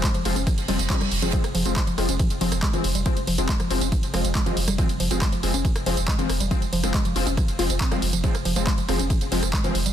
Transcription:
0.04 G#3, kick, clap, closed hi-hat, ride, tambourine
0.14 F1 F3, closed hi-hat, ride, tambourine
0.25 F1 F3 G#3 C4, open hi-hat, ride
0.36 F1 C#4, closed hi-hat, ride, tambourine
0.47 F3, kick, cross-stick, closed hi-hat, ride, tambourine, reverse cymbal
0.58 F1, closed hi-hat, ride, tambourine
0.68 F1 F3 G3 G#3 C4, open hi-hat, ride
0.79 F1, closed hi-hat, ride, tambourine
0.90 F3 G3 G#3 C4, kick, clap, closed hi-hat, ride, tambourine
1.01 F1 G3, cross-stick, closed hi-hat, ride, tambourine
1.12 F1, open hi-hat, ride
1.22 F1 F3 G#3 C4, closed hi-hat, ride, tambourine
1.33 F3 G#3 C4, kick, closed hi-hat, ride, tambourine
1.44 F1, cross-stick, closed hi-hat, ride, tambourine
1.55 F1 F3, open hi-hat, ride
1.66 F1 F3 G#3 C4, closed hi-hat, ride, tambourine
1.76 G#3, kick, clap, closed hi-hat, ride, tambourine
1.87 F1 F3, closed hi-hat, ride, tambourine
1.98 F1 F3 G#3 C4, cross-stick, open hi-hat, ride
2.09 F1 C#4, closed hi-hat, ride, tambourine
2.19 F3, kick, closed hi-hat, ride, tambourine
2.30 F1, closed hi-hat, ride, tambourine
2.41 F1 F3 G#3 C4, open hi-hat, ride
2.52 F1, cross-stick, closed hi-hat, ride, tambourine
2.63 G#3, kick, clap, closed hi-hat, ride, tambourine
2.73 F1 E3 F3 G#3 C4, closed hi-hat, ride, tambourine
2.84 F1, open hi-hat, ride
2.95 F1 G3, closed hi-hat, ride, tambourine
3.06 F3 G#3 C4, kick, cross-stick, closed hi-hat, ride, tambourine
3.17 F1, closed hi-hat, ride, tambourine
3.27 F1 F3, open hi-hat, ride
3.38 F1 F3 G#3 C4, closed hi-hat, ride, tambourine
3.49 G#3, kick, clap, closed hi-hat, ride, tambourine
3.60 F1 F3, cross-stick, closed hi-hat, ride, tambourine
3.70 F1 F3 G#3 C4, open hi-hat, ride
3.81 F1 C#4, closed hi-hat, ride, tambourine
3.92 F3, kick, closed hi-hat, ride, tambourine
4.03 F1, closed hi-hat, ride, tambourine
4.14 F1 F3 G#3 C4, cross-stick, open hi-hat, ride
4.24 F1, closed hi-hat, ride, tambourine
4.35 G#3, kick, clap, closed hi-hat, ride, tambourine
4.46 F1 E3 F3 G#3 C4, closed hi-hat, ride, tambourine
4.57 F1, open hi-hat, ride
4.68 F1 G3, cross-stick, closed hi-hat, ride, tambourine
4.78 F3 G#3 C4, kick, closed hi-hat, ride, tambourine
4.89 F1, closed hi-hat, ride, tambourine
5.00 F1 F3, open hi-hat, ride
5.11 F1 F3 G#3 C4, closed hi-hat, ride, tambourine
5.22 G#3, kick, cross-stick, clap, closed hi-hat, ride, tambourine
5.32 F1 F3, closed hi-hat, ride, tambourine
5.43 F1 F3 G#3 C4, open hi-hat, ride
5.54 F1 C#4, closed hi-hat, ride, tambourine
5.65 F3, kick, closed hi-hat, ride, tambourine
5.76 F1, cross-stick, closed hi-hat, ride, tambourine
5.86 F1 F3 G#3 C4, open hi-hat, ride
5.97 F1, closed hi-hat, ride, tambourine
6.08 G#3, kick, clap, closed hi-hat, ride, tambourine
6.19 F1 E3 F3 G#3 C4, closed hi-hat, ride, tambourine
6.29 F1, cross-stick, open hi-hat, ride
6.40 F1 G3, closed hi-hat, ride, tambourine
6.51 F3 G#3 C4, kick, closed hi-hat, ride, tambourine
6.62 F1, closed hi-hat, ride, tambourine
6.73 F1 F3, open hi-hat, ride
6.83 F1 F3 G#3 C4, cross-stick, closed hi-hat, ride, tambourine
6.94 G#3, kick, clap, closed hi-hat, ride, tambourine
7.05 F1 F3, closed hi-hat, ride, tambourine
7.16 F1 F3 G#3 C4, open hi-hat, ride
7.27 F1 C#4, closed hi-hat, ride, tambourine
7.37 F3, kick, cross-stick, closed hi-hat, ride, tambourine
7.48 F1, closed hi-hat, ride, tambourine
7.59 F1 F3 G#3 C4 F4, open hi-hat, ride
7.70 F1, closed hi-hat, ride, tambourine
7.80 C4, kick, clap, closed hi-hat, ride, tambourine
7.91 F1 F3 G3 G#3 C4, cross-stick, closed hi-hat, ride, tambourine
8.02 F1, open hi-hat, ride
8.13 F1 F3, closed hi-hat, ride, tambourine
8.24 F3 G#3 C4, kick, closed hi-hat, ride, tambourine
8.35 F1, cross-stick, closed hi-hat, ride, tambourine
8.45 F1 F3, open hi-hat, ride
8.56 F1 F3 G#3 C4, closed hi-hat, ride, tambourine
8.67 G#3, kick, clap, closed hi-hat, ride, tambourine
8.78 F1 F3, closed hi-hat, ride, tambourine
8.88 F1 F3 G#3 C4, cross-stick, open hi-hat, ride
8.99 F1 C#4, closed hi-hat, ride, tambourine
9.10 F3, kick, closed hi-hat, ride, tambourine
9.21 F1, closed hi-hat, ride, tambourine
9.32 F1 F3 G#3 C4, open hi-hat, ride
9.42 F1, cross-stick, closed hi-hat, ride, tambourine
9.53 G#3, kick, clap, closed hi-hat, ride, tambourine
9.64 F1 E3 F3 G#3 C4, closed hi-hat, ride, tambourine
9.75 F1, open hi-hat, ride
9.86 F1 G3, closed hi-hat, ride, tambourine

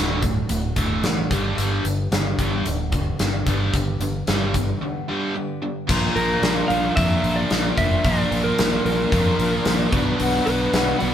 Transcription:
Already playing: D1 D2 A2 D3 A3 D4 F#4 A4
0.21 D2 A2 D4 F#4 A4, kick, closed hi-hat
0.49 D1 D2 A2 A3 D4 F#4 A4, closed hi-hat
0.75 D1 D2 A2 D3 D4 F#4 A4, kick, closed hi-hat
1.02 A1 D2 A2 D3 A3 D4 F#4 A4, snare, closed hi-hat
1.28 G1 G2 D3 G3 B3 D4 G4, kick, closed hi-hat
1.55 G1 G2 D3 G3 B3 D4 G4, closed hi-hat
1.83 G1 G2 D3 G3 B3 D4 G4, closed hi-hat
2.10 G1 G2 D3 G3 B3 D4 G4, snare, closed hi-hat
2.37 G1 G2 D3 G3 B3 D4 G4, kick, closed hi-hat
2.64 D1 G2 D3 G3 B3 D4 G4, closed hi-hat
2.90 G2 D3 G3 B3 D4 G4, kick, closed hi-hat
3.18 G1 G2 D3 G3 B3 D4 G4, snare, closed hi-hat
3.45 G1 G2 D3 G3 B3 D4 G4, kick, closed hi-hat
3.73 G1 G2 D3 G3 B3 D4 G4, kick, closed hi-hat
3.99 G1 G2 D3 G3 B3 D4 G4, closed hi-hat
4.26 G1 G2 D3 G3 B3 D4 G4, snare, closed hi-hat
4.54 G2 D3 G3 B3 D4 G4, kick, closed hi-hat
4.81 G2 D3 G3 B3 D4 G4
5.08 G2 D3 G3 B3 D4 G4
5.35 G2 D3 G3 B3 D4 G4
5.62 G2 D3 G3 B3 D4 G4
5.87 A#1 A#2 D3 F3 A#3 D4 F4 A#4, kick, crash
5.91 A#4
6.16 A#1 F3 A#3 D4 A#4, open hi-hat
6.42 A#1 A#2 D3 F3 A#3 D4 A#4, snare, open hi-hat
6.68 A#1 A#3 D4 A#4 F5, open hi-hat
6.72 F3
6.96 F2 A#2 F3 A#3 D4 F4 A#4 E5, kick, open hi-hat
7.22 A#1 F3 A#3 D4 A#4, open hi-hat
7.36 D5
7.50 A#1 A#2 D3 F3 A#3 D4 A#4, snare, open hi-hat
7.77 F1 F3 A#3 D4 A#4 E5, kick, open hi-hat
8.03 A#1 A#2 D3 F3 A#3 D4 F4 A#4 D5, kick, open hi-hat
8.07 A#4
8.31 A#1 F3 A#3 D4 A#4, open hi-hat
8.44 A#4
8.58 A#1 A#2 D3 F3 A#3 D4 A#4, snare, open hi-hat
8.84 A#1 F3 A#3 D4 A#4, open hi-hat
9.11 F2 A#2 F3 A#3 D4 F4 A#4, kick, open hi-hat
9.38 A#1 F3 A#3 D4 A#4, open hi-hat
9.64 A#1 A#2 D3 F3 A#3 D4 A#4, snare, open hi-hat
9.91 B1 B2 F#3 B3 D4 F#4 B4, kick, open hi-hat
9.95 F#4 B4
10.18 B1 B2 F#3 B3 D4 F#4 B4, open hi-hat
10.45 B1 D4 B4, open hi-hat
10.73 B1 B2 F#3 B3 D4 F#4 B4, snare, open hi-hat
10.99 B1 B2 F#3 B3 D4 F#4 B4 F#5, open hi-hat

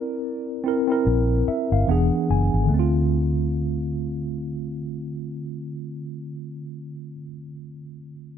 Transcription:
Already playing: C4 E4 A#4 D5
0.64 C4 E4
0.68 A#4
0.88 C4 E4
0.92 A#4
1.07 A#1
1.48 E5
1.72 G1 F5
1.87 E1 E3 B3 D4 G#4 F#5
2.30 F#1 G#5
2.54 G#1
2.63 D3
2.69 D2 A3
2.74 C4
2.79 F4

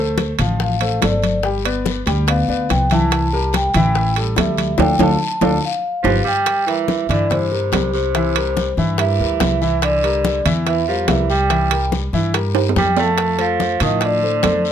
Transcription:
Already playing: D2 A3 A4 C5
0.18 high bongo, high conga, high timbale, short guiro
0.39 A1 F3 F4 F5, high bongo, high conga, low conga, high timbale, short guiro
0.60 F5, high bongo, high conga, long guiro
0.81 A3 A4 C5, high bongo, high conga, high timbale
1.01 G1 A3 A4 C5 D5, high bongo, low bongo, high conga, high timbale, low timbale, short guiro
1.22 high conga, high timbale, short guiro
1.43 G3 G4 G5, high bongo, high conga, long guiro
1.65 B3 B4 D5, high bongo, high conga, high timbale
1.85 high bongo, high conga, short guiro
2.06 D2 G3 G4 G5, high bongo, high conga, high timbale, short guiro
2.27 B3 B4 D5 F5, high bongo, high conga, high timbale, long guiro
2.48 D2 B3 B4 D5, high bongo, high conga
2.69 C2 G5, high bongo, low bongo, high conga, high timbale, short guiro
2.90 E3 E4 E5 A5, high conga, high timbale, short guiro
3.11 high bongo, high conga, high timbale, long guiro
3.33 G3 G4 A#4, high bongo, high conga
3.53 G5, high bongo, high conga, high timbale, short guiro
3.74 A1 E3 E4 E5, high bongo, high conga, low conga, high timbale, short guiro
3.95 high bongo, high conga, long guiro
4.16 G3 G4 A4, high bongo, high conga, high timbale
4.36 D2 G3 G4 A4 E5, high bongo, low bongo, high conga, high timbale, low timbale, short guiro
4.58 high conga, high timbale, short guiro
4.78 D2 D4 F4 A4 G5, low bongo, high conga, high timbale, long guiro
4.99 D2 D4 F4 A4 A5, low bongo, high conga, high timbale, long guiro
5.41 D2 D4 F4 A4, low bongo, high conga, high timbale, long guiro
5.65 F5
6.03 G1 F3 F4 G4 B4 F5, low bongo, high conga, high timbale, long guiro
6.24 G3 G5
6.46 high bongo, high conga, high timbale, long guiro
6.67 E3 G3 G4 A#4 E5, high conga, high timbale
6.88 high bongo, high conga, low timbale, short guiro
7.09 G2 D3 E3 E4 D5 E5, low conga, high timbale, short guiro
7.30 C3 C5, high bongo, high conga, low conga, high timbale, long guiro
7.52 G3 G4 A#4, high conga
7.72 C2 G3 G4 A#4, high bongo, low bongo, high conga, high timbale, low timbale, short guiro
7.93 C3 C5, high conga, short guiro
8.15 E3 E4 E5, high bongo, high conga, high timbale, long guiro
8.36 G3 G4 A#4, high bongo, high conga, high timbale
8.57 high bongo, high conga, low timbale, short guiro
8.77 G2 E3 E4 E5, high bongo, high conga, short guiro
8.98 E3 G3 G4 A#4 E5, high bongo, high conga, high timbale, long guiro
9.20 D2 G3 G4 A#4, high conga
9.40 C2, high bongo, low bongo, high conga, high timbale, low timbale, short guiro
9.61 E3 E4 E5, high bongo, high conga, short guiro
9.82 D3 D5, high bongo, high conga, high timbale, long guiro
10.03 G3 G4 A#4, high conga, high timbale
10.24 high bongo, high conga, low timbale, short guiro
10.45 E2 E3 E4 E5, low conga, high timbale, short guiro
10.67 E3 E5, high bongo, high conga, high timbale, long guiro
10.88 F3 G3 G4 A#4 F5, high conga
11.08 C2 E3 G3 G4 A#4 E5, high bongo, low bongo, high conga, high timbale, low timbale, short guiro
11.29 G3 G5, high conga, short guiro
11.50 E3 E4 E5, high bongo, high conga, high timbale, long guiro
11.71 G3 G4 A#4, high bongo, high conga, high timbale
11.92 high bongo, high conga, low timbale, short guiro
12.13 G2 E3 E4 E5, high bongo, high conga, short guiro
12.34 G3 G4 A#4, high bongo, high conga, high timbale, long guiro
12.54 G3 G4 A#4, high conga, high timbale
12.69 low timbale
12.76 F2 G3 G5, high bongo, low bongo, high conga, short guiro
12.97 F3 A3 F4 F5 A5, high bongo, high conga, low timbale, short guiro
13.18 high bongo, high conga, high timbale, long guiro
13.38 F3 A3 A4 C5 F5, high conga, high timbale
13.60 high bongo, high conga, low timbale, short guiro
13.80 A2 D#3 F3 F4 F5, low conga, high timbale, short guiro
13.85 D#5
14.01 D3, high bongo, high conga, high timbale, long guiro
14.05 D5
14.23 A3 A4 C5, high conga
14.43 F2 A3 A4 C5, high bongo, low bongo, high conga, high timbale, low timbale, short guiro
14.64 high conga, short guiro

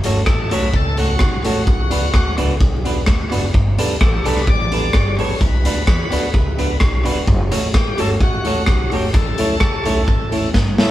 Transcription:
0.04 G1 A3 C#4 F#4 A4 C#5, closed hi-hat
0.26 A1 A4, kick, cross-stick
0.51 B1 A3 C#4 F#4 A4 B4 C#5, closed hi-hat
0.73 C#2 A4, kick
0.97 A3 C#4 F#4 A4 C#5, closed hi-hat
1.19 B1, kick, cross-stick
1.44 A1 A3 C#4 F#4 A4 C#5, closed hi-hat
1.67 B1, kick
1.90 C#2 B3 D4 F#4 B4, closed hi-hat
2.14 D2, kick, cross-stick
2.38 C#2 B3 D4 F#4 B4, closed hi-hat
2.60 B1, kick
2.85 B3 D4 F#4 B4, closed hi-hat
3.06 D2, kick, cross-stick
3.31 F#1 B3 D4 F#4 B4, closed hi-hat
3.54 G1, kick
3.78 B1 B3 D4 G4 A4 B4, closed hi-hat
4.01 A1 A4, kick, cross-stick
4.25 B1 B3 D4 G4 A4 B4, closed hi-hat
4.37 cross-stick
4.47 A1 D5, kick
4.71 B3 D4 G4 A4 B4, closed hi-hat
4.93 G1, kick, cross-stick
5.17 A1 B3 D4 G4 A4 B4 C#5, open hi-hat
5.41 B1 B4, kick, hi-hat pedal
5.64 D2 B3 D4 F#4 B4, closed hi-hat
5.87 E2, kick, cross-stick
6.10 D2 B3 D4 F#4 B4, closed hi-hat
6.34 C#2, kick
6.57 B3 D4 F#4 B4, closed hi-hat
6.80 B1, kick, cross-stick
7.04 E1 B3 D4 F#4 B4, closed hi-hat
7.27 F#1, kick
7.51 A1 A3 C#4 F#4 A4 C#5, closed hi-hat
7.74 A1 G4, kick, cross-stick
7.97 G1 A3 C#4 F#4 A4 C#5, closed hi-hat
8.20 A1 F#4, kick
8.44 A3 C#4 F#4 A4 C#5, closed hi-hat
8.66 B1, kick, cross-stick
8.91 G1 A3 C#4 F#4 G4 A4 C#5, open hi-hat
9.13 A1 A4, kick, hi-hat pedal
9.38 B1 A3 C#4 E4 A4 C#5, closed hi-hat
9.60 C#2, kick, cross-stick
9.85 B1 A3 C#4 E4 A4 C#5, closed hi-hat
10.08 A1, kick
10.31 A3 C#4 E4 A4 C#5, closed hi-hat
10.54 G1, kick, snare
10.78 A1 A3 C#4 E4 A4 C#5, snare

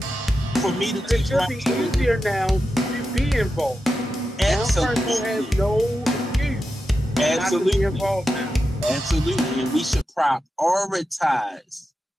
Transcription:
0.02 crash
0.28 kick, open hi-hat
0.55 snare, open hi-hat
0.83 open hi-hat
1.11 kick, open hi-hat
1.39 open hi-hat
1.66 snare, open hi-hat
1.94 kick, open hi-hat
2.22 open hi-hat
2.49 kick, open hi-hat
2.77 snare, open hi-hat
3.04 open hi-hat
3.18 kick
3.32 kick, open hi-hat
3.60 open hi-hat
3.86 snare, open hi-hat
4.14 open hi-hat
4.42 kick, crash
4.69 kick, open hi-hat
4.96 snare, open hi-hat
5.25 open hi-hat
5.52 kick, open hi-hat
5.80 open hi-hat
6.06 snare, open hi-hat
6.34 kick, open hi-hat
6.62 open hi-hat
6.89 kick, open hi-hat
7.17 snare, open hi-hat
7.45 open hi-hat
7.72 kick, open hi-hat
8.00 open hi-hat
8.27 snare, open hi-hat
8.55 kick, open hi-hat
8.82 crash
9.11 kick, open hi-hat
9.38 snare, open hi-hat
9.66 open hi-hat
9.93 kick, open hi-hat

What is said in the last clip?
for me to But it teach should be children. easier now to be involved. Now, person has no excuse not to be absolutely, involved now. absolutely, and we should prioritize